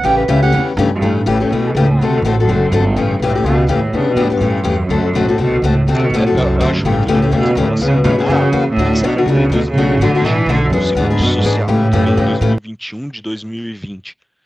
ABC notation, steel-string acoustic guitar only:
X:1
M:4/4
L:1/8
Q:"Swing" 1/4=248
K:Amix
V:1 name="Steel-string acoustic guitar"
[C,E,A,CG] z [C,E,A,CG] [A,CG] [C,E,A,CG] z [C,E,A,CG] z | [C,E,A,CG] z [C,E,A,CG] [A,CG] [C,E,A,CG] z [C,E,A,CG] z | [D,A,=CFA] z [D,A,CFA] [CFA] [D,A,CFA] z [D,A,CFA] z | [C,E,A,CG] z [C,E,A,CG] [A,CG] [C,E,A,CG] z [C,E,A,CG] z |
[E,B,DG] z [E,B,DG] [B,DG] [C,E,A,CG] z [C,E,A,CG] z | [D,A,=CFA] z [D,A,CFA] [CFA] [D,A,CFA] z [D,A,CFA] z | [D,A,=CFA] z [D,A,CFA] [CFA] [D,A,CFA] z [D,A,CFA] z | [C,E,A,CG] z [C,E,A,CG] [A,CG] [C,E,A,CG] z [C,E,A,CG] z |
[C,E,B,C^G] z [C,E,B,CG] [B,CG] [C,E,^A,CF] z [C,E,A,CF] z | [B,,F,A,DF] z [B,,F,A,DF] [A,DF] [B,,F,A,DF] z [B,,F,A,DF] z | [B,,F,A,DF] z [B,,F,A,DF] [A,DF] [B,,F,A,DF] z [B,,F,A,DF] z | [E,B,D^G] z [E,B,DG] [B,DG] [E,B,DG] z [E,B,DG] z |
[C,E,A,CG] z [C,E,A,CG] [A,CG] [C,E,A,CG] z [C,E,A,CG] z |]